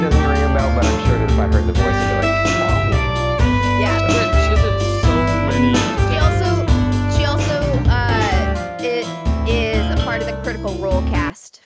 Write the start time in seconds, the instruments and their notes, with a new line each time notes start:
Already playing: trumpet A4
0.11 picked electric bass D2, twelve-string acoustic guitar C4, trumpet G4, kick, closed hi-hat, shaker
0.35 twelve-string acoustic guitar D4, closed hi-hat
0.58 twelve-string acoustic guitar E4, trumpet F4, kick, closed hi-hat
0.82 clean electric guitar A3, twelve-string acoustic guitar F4, trumpet A4, snare, closed hi-hat, shaker
1.05 picked electric bass A1, twelve-string acoustic guitar G4, kick, closed hi-hat, shaker
1.28 picked electric bass D2, kick, closed hi-hat
1.52 twelve-string acoustic guitar F4, kick, closed hi-hat, shaker
1.75 picked electric bass G1, clean electric guitar G3, twelve-string acoustic guitar B3, trumpet G4, kick, closed hi-hat, shaker
1.98 twelve-string acoustic guitar D4, snare, closed hi-hat
2.22 twelve-string acoustic guitar E4, clean electric guitar E4, trumpet E5, closed hi-hat, shaker
2.45 twelve-string acoustic guitar F4, snare, closed hi-hat
2.68 picked electric bass G1, twelve-string acoustic guitar G4, kick, closed hi-hat, shaker
2.92 picked electric bass B1, clean electric guitar D4, trumpet D5, kick, closed hi-hat
3.15 twelve-string acoustic guitar F4, closed hi-hat
3.38 picked electric bass G1, clean electric guitar B3, twelve-string acoustic guitar B3, trumpet B4, kick, closed hi-hat, shaker
3.62 twelve-string acoustic guitar D4, closed hi-hat
3.86 clean electric guitar E4, twelve-string acoustic guitar E4, trumpet E5, closed hi-hat
4.09 twelve-string acoustic guitar F4, snare, closed hi-hat
4.33 picked electric bass D2, twelve-string acoustic guitar G4, kick, closed hi-hat, shaker
4.56 picked electric bass G1, clean electric guitar D4, trumpet D5, kick, closed hi-hat
4.80 twelve-string acoustic guitar F4, closed hi-hat
5.03 picked electric bass G1, clean electric guitar E3, twelve-string acoustic guitar B3, trumpet E4, kick, closed hi-hat, shaker
5.27 twelve-string acoustic guitar D4, closed hi-hat
5.49 clean electric guitar B3, twelve-string acoustic guitar E4, trumpet B4, closed hi-hat, shaker
5.73 clean electric guitar A3, twelve-string acoustic guitar F4, trumpet A4, snare, closed hi-hat
5.97 picked electric bass G1, clean electric guitar G3, trumpet G4, twelve-string acoustic guitar G4, kick, closed hi-hat, shaker
6.21 picked electric bass G1, clean electric guitar F3, trumpet F4, kick, closed hi-hat
6.44 clean electric guitar E3, trumpet E4, twelve-string acoustic guitar F4, closed hi-hat
6.68 picked electric bass G1, clean electric guitar D3, twelve-string acoustic guitar B3, trumpet D4, kick, closed hi-hat, shaker
6.91 twelve-string acoustic guitar D4, closed hi-hat, shaker
7.15 twelve-string acoustic guitar E4, kick, closed hi-hat, shaker
7.38 twelve-string acoustic guitar F4, snare, shaker
7.50 high tom
7.61 picked electric bass B1, twelve-string acoustic guitar G4, shaker
7.74 mid tom
7.85 picked electric bass G1, kick, shaker
8.08 clean electric guitar A3, twelve-string acoustic guitar F4, trumpet A4, floor tom
8.20 snare
8.31 picked electric bass D2, clean electric guitar G3, twelve-string acoustic guitar D4, trumpet G4, kick, closed hi-hat
8.54 clean electric guitar F3, trumpet F4, closed hi-hat
8.78 twelve-string acoustic guitar E4, closed hi-hat
9.02 clean electric guitar E3, trumpet E4, twelve-string acoustic guitar F4, closed hi-hat
9.25 picked electric bass D2, twelve-string acoustic guitar C4, kick, closed hi-hat
9.49 picked electric bass D2, clean electric guitar D3, twelve-string acoustic guitar D4, trumpet D4, kick, closed hi-hat
9.73 picked electric bass D2, clean electric guitar F3, twelve-string acoustic guitar E4, trumpet F4, kick, closed hi-hat
9.96 picked electric bass C2, clean electric guitar A3, twelve-string acoustic guitar D4, trumpet A4, kick, closed hi-hat
10.20 closed hi-hat
10.44 twelve-string acoustic guitar E4, closed hi-hat
10.67 twelve-string acoustic guitar F4, closed hi-hat
10.91 picked electric bass D2, twelve-string acoustic guitar C4, kick, closed hi-hat
11.14 picked electric bass D3, twelve-string acoustic guitar D4, kick, closed hi-hat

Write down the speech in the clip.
doesn't ring a bell, but I'm sure that if I heard the voice, I'd be like, oh. Yeah. So- She's in- She's in so many things. She also she also uh it is a part of the Critical Role cast